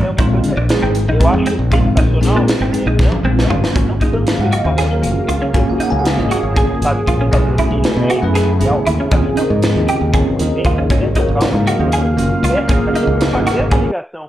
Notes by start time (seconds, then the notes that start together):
Already playing: D4
0.18 A#1 G#3 C4 D#4 F4, kick, closed hi-hat
0.44 muted fingered electric bass stroke, closed hi-hat
0.57 A#1 D4
0.69 G#3 C4 D#4 G#4, snare, closed hi-hat
0.82 G#1 C4
0.95 closed hi-hat
1.08 A#1 D#4
1.19 G#3 C4 D#4 G#4, kick, closed hi-hat
1.34 F2
1.46 C4, closed hi-hat
1.59 A#1
1.70 G#3 C4 D#4 F4, kick, closed hi-hat
1.84 G#1
1.97 A#1 D#4, kick, closed hi-hat
2.21 G#3 C4 D#4 G#4, snare, closed hi-hat
2.35 A#2 D4
2.48 muted fingered electric bass stroke, snare, closed hi-hat
2.60 G#1 C4
2.71 G#3 C4 D#4 G#4, muted fingered electric bass stroke, closed hi-hat
2.86 A#1 D#4
2.99 kick, snare
3.12 high tom
3.24 A#1 G#3 C4 D#4 F4
3.39 snare
3.50 G1 F4, floor tom
3.64 snare
3.73 G#1 C#3 F#3 A#3 C#4 F4 F#4 G#4 F5, kick, closed hi-hat
4.01 A#3 C#4 D#4 F4 G#4, kick, closed hi-hat
4.13 G#1
4.27 snare, closed hi-hat
4.39 G#2 F#5
4.52 F#4 D#5, closed hi-hat
4.64 D#2 A#3 C#4 F4 F#4 C5
4.78 G#4 C#5, snare, closed hi-hat
4.91 A#4
5.02 F#1 A#3 C#4 F4 F#4, closed hi-hat
5.28 C#2 F4, closed hi-hat
5.42 C#4
5.53 G#1 A#3 C#4 F4 F#4 G#5, kick, closed hi-hat
5.69 F5
5.79 D#4 F#5, muted fingered electric bass stroke, closed hi-hat
5.90 C#2 G#5
5.99 F#5
6.05 F5, snare, closed hi-hat
6.17 G#1 A#3 C#4 F4 G#4 D#5
6.31 F#4 C#5, closed hi-hat
6.43 G#1
6.54 A#3 C#4 F4 G#4, kick, closed hi-hat
6.82 G#1, closed hi-hat
7.07 A#1 F4, kick, closed hi-hat
7.21 C#4
7.32 B1 A3 B3 C#4 E4 G#4, kick, closed hi-hat
7.58 A3 C#4 E4 F#4, kick, closed hi-hat
7.71 B1
7.84 snare, closed hi-hat
7.97 B2
8.10 F#4, closed hi-hat
8.22 F#2 A3 C#4 E4 B4
8.35 G#4, snare, closed hi-hat
8.60 A1 A3 C#4 E4 G#4, closed hi-hat
8.87 D#2 E4, closed hi-hat
9.00 C#4
9.11 D#2 F3 C4 C#4 D#4 F4 G#4, kick, closed hi-hat
9.37 D#4 A#4 C5 D#5, muted fingered electric bass stroke, closed hi-hat
9.50 G#2
9.62 snare, closed hi-hat
9.75 D#2 C4 C#4 F4 G#4
9.88 G4, closed hi-hat
10.01 D#2
10.14 C4 C#4 F4 G#4 A#4 C#5, kick, closed hi-hat
10.39 D#2 D#4 A#4 C5 D#5, closed hi-hat
10.65 D#2 F4, kick, closed hi-hat
10.78 C#4
10.90 G#1 F#3 A#3 C#4 F4 F#4 F5, kick, closed hi-hat
11.15 A#3 C#4 D#4 F4 F#4 G#4 A#4 C#5, kick, closed hi-hat
11.29 G#1
11.41 snare, closed hi-hat
11.53 G#2
11.67 D#4 F#4 G#4 A#4 D#5, closed hi-hat
11.79 D#2 A#3 C#4 F4 G#4
11.92 G#4, closed hi-hat
12.17 F#1 A#3 C#4 F4 F#4, closed hi-hat
12.43 C#2 F4, closed hi-hat
12.57 C#4
12.68 G#1 A#3 C#4 F4 G#4, kick, closed hi-hat
12.95 D#4 G#4 A#4 D#5, muted fingered electric bass stroke, closed hi-hat
13.07 C#2
13.21 snare, closed hi-hat
13.31 G#1 A#3 C#4 F4 F#4
13.47 F#4, snare, closed hi-hat
13.59 G#1
13.71 A#3 C#4 F4 G#4 A#4 C#5, kick, closed hi-hat